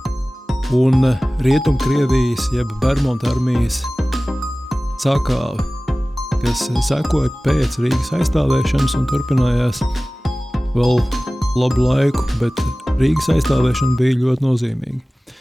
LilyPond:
<<
  \new Staff \with { instrumentName = "Synth bell" } { \time 4/4 \key c \minor \tempo 4 = 103 c'''16 r8 bes''16 r8 aes''16 r8. aes''16 r16 c'''16 r16 c'''16 r16 | ees'''16 r8 d'''16 r8 c'''16 r8. c'''16 r16 ees'''16 r16 ees'''16 r16 | c'''16 r8 c'''16 r8 d'''16 r8. c'''16 r16 bes''16 r16 aes''16 r16 | ees'''16 r8 d'''16 r8 c'''16 r8. c'''16 r16 ees'''16 r16 ees'''16 r16 |
c'''16 r8 bes''16 r8 aes''16 r8. aes''16 r16 c'''16 r16 c'''16 r16 | ees'''16 r8 d'''16 r8 c'''16 r8. c'''16 r16 ees'''16 r16 ees'''16 r16 | }
  \new Staff \with { instrumentName = "Synth pluck" } { \time 4/4 \key c \minor <aes c' f' c''>8. <aes c' f' c''>16 r8 <aes c' f' c''>16 r16 <aes c' f' c''>8. <aes c' f' c''>16 r16 <aes c' f' c''>16 r8 | <g c' ees' c''>8. <g c' ees' c''>16 r8 <g c' ees' c''>16 r16 <g c' ees' c''>8. <g c' ees' c''>16 r16 <g c' ees' c''>16 r8 | <aes c' f' c''>8. <aes c' f' c''>16 r8 <aes c' f' c''>16 r16 <aes c' f' c''>8. <aes c' f' c''>16 r16 <aes c' f' c''>16 r8 | <g c' ees' c''>8. <g c' ees' c''>16 r8 <g c' ees' c''>16 r16 <g c' ees' c''>8. <g c' ees' c''>16 r16 <g c' ees' c''>16 r8 |
<aes c' f' c''>8. <aes c' f' c''>16 r8 <aes c' f' c''>16 r16 <aes c' f' c''>8. <aes c' f' c''>16 r16 <aes c' f' c''>16 r8 | <g c' ees' c''>8. <g c' ees' c''>16 r8 <g c' ees' c''>16 r16 <g c' ees' c''>8. <g c' ees' c''>16 r16 <g c' ees' c''>16 r8 | }
  \new Staff \with { instrumentName = "808-style bass" } { \clef bass \time 4/4 \key c \minor f,,8 r16 f,,8 r16 aes,,16 r16 f,,8. f,,8 r16 g,,16 r16 | c,8 r16 bes,,8 r16 c,16 r16 c,8. bes,,8. c,8 | f,,8 r16 f,,8 r16 aes,,16 r16 f,,8. f,,8 r16 g,,16 r16 | c,8 r16 bes,,8 r16 c,16 r16 c,8. bes,,8. c,8 |
f,,8 r16 f,,8 r16 aes,,16 r16 f,,8. f,,8 r16 g,,16 r16 | c,8 r16 bes,,8 r16 c,16 r16 c,8. bes,,8. c,8 | }
  \new DrumStaff \with { instrumentName = "Drums" } \drummode { \time 4/4 bd8. bd16 sn8 bd8 bd8. <bd ss>16 sn4 | bd8. bd16 sn8 sn8 bd8. ss16 sn4 | bd8. bd16 sn8 bd8 bd8. <bd ss>16 sn4 | bd8. bd16 sn8 sn8 bd8. ss16 sn4 |
bd8. bd16 sn8 bd8 bd8. <bd ss>16 sn4 | bd8. bd16 sn8 sn8 bd8. ss16 sn4 | }
>>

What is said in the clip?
un Rietumkrievijas jeb Bermuda armijas sākāve kas sekoja pēc Rīgas aizstāvēšanas un turpinājās vēl labu laiku, bet Rīgas aizstāvēšana bija ļoti nozīmīga.